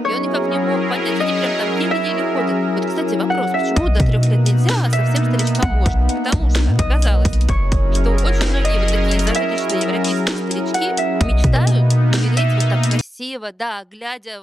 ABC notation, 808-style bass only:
X:1
M:4/4
L:1/16
Q:1/4=129
K:B
V:1 name="808-style bass" clef=bass
z16 | z16 | B,,,2 B,,12- B,,2 | B,,,2 B,,,2 z2 B,,,3 B,, B,,,4 B,,,2 |
z2 F,,,12- F,,,2 | z16 | B,,,2 B,,12- B,,2 |]